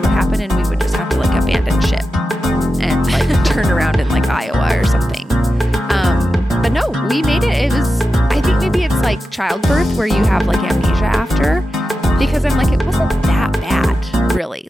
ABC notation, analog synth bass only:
X:1
M:4/4
L:1/16
Q:"Swing 16ths" 1/4=100
K:Fphr
V:1 name="Analog synth bass" clef=bass
F,,,3 A,,,4 C,, F,,,3 A,,,2 z3 | F,,,6- F,,, F,,, A,,,3 C,,2 z B,,,2- | B,,,3 B,,,4 D,, F,,3 B,,,2 z3 | B,,,6- B,,, A,,, A,,,3 B,,,2 z3 |
F,,,3 A,,,4 C,, F,,,3 A,,,2 z3 | F,,,6- F,,, F,,, A,,,3 C,,2 z B,,,2 |]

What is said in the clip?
would happen and we would just have to like abandon ship and like turn around in like Iowa or something. Um, but no, we made it. It was I think maybe it's like childbirth where you have like amnesia after because I'm like it wasn't that bad, really.